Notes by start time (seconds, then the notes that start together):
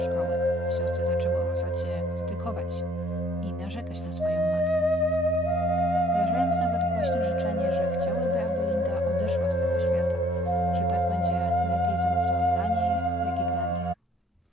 Already playing: F2 C5
4.20 D#5
4.26 F2
5.46 F5
6.92 C5
7.58 C#5
7.90 C5
8.00 C#5
8.07 C5
8.15 C#5
8.23 C5
8.31 C#5
8.40 C5
8.48 C#5
8.55 C5
8.63 C#5
8.71 C5
8.81 C#5
8.88 C5
8.97 C#5
9.04 C5
9.13 C#5
9.20 C5
9.27 C#5
9.36 C5
9.43 C#5
9.52 C5
10.46 F5